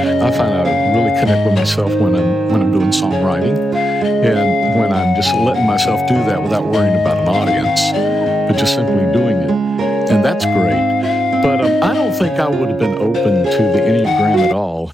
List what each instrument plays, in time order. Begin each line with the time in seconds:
Already playing: nylon-string guitar F#2 C#3
0.03 nylon-string guitar C#4, pan flute D#5
0.35 nylon-string guitar C#3
0.65 nylon-string guitar A#3, pan flute F5
0.94 nylon-string guitar C#3
1.25 nylon-string guitar G#2, pan flute D#5
1.55 nylon-string guitar D#3, pan flute C#5
1.86 nylon-string guitar D#4, pan flute C5
2.17 nylon-string guitar D#3
2.49 nylon-string guitar C4
2.80 nylon-string guitar D#3
3.11 nylon-string guitar C#3, pan flute C#5
3.41 nylon-string guitar G#3
3.72 nylon-string guitar F4, pan flute F5
4.01 nylon-string guitar G#3, pan flute D#5
4.32 nylon-string guitar C#4, pan flute F5
4.63 nylon-string guitar G#3
4.94 nylon-string guitar F#2, pan flute F#5
5.25 nylon-string guitar C#3, pan flute G#5
5.54 nylon-string guitar A#3, pan flute F#5
5.85 nylon-string guitar C#3
6.15 nylon-string guitar D#3
6.46 nylon-string guitar C#3
6.73 nylon-string guitar G#2, pan flute D#5
7.05 nylon-string guitar D#3
7.32 nylon-string guitar C4, pan flute F5
7.41 pan flute F#5
7.46 pan flute F5
7.63 nylon-string guitar D#3, pan flute F5
7.93 nylon-string guitar G#3, pan flute D5
8.05 pan flute D#5
8.26 nylon-string guitar D#3
8.53 nylon-string guitar C#3, pan flute C#5
8.88 nylon-string guitar G#3
9.17 nylon-string guitar F4
9.48 nylon-string guitar G#3
9.78 nylon-string guitar A#3 A#4, pan flute C#5
10.10 nylon-string guitar G#3 D#5
10.40 nylon-string guitar G#2, pan flute F5
10.72 nylon-string guitar C4
11.03 nylon-string guitar F4, pan flute F5
11.33 nylon-string guitar C4
11.62 nylon-string guitar D#4, pan flute D#5
11.92 nylon-string guitar C4, pan flute D#5
12.23 nylon-string guitar C#3, pan flute C#5
12.52 nylon-string guitar F4
12.83 nylon-string guitar A#4
13.14 nylon-string guitar F4, pan flute C5
13.44 nylon-string guitar G#4, pan flute C#5
13.74 nylon-string guitar F4
14.04 nylon-string guitar D#3, pan flute F#5
14.34 nylon-string guitar F#4, pan flute F5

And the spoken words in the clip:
I find I really connect with myself when I'm when I'm doing songwriting and when I'm just letting myself do that without worrying about an audience, but just simply doing it. And that's great. But um, I don't think I would have been open to the Enneagram at all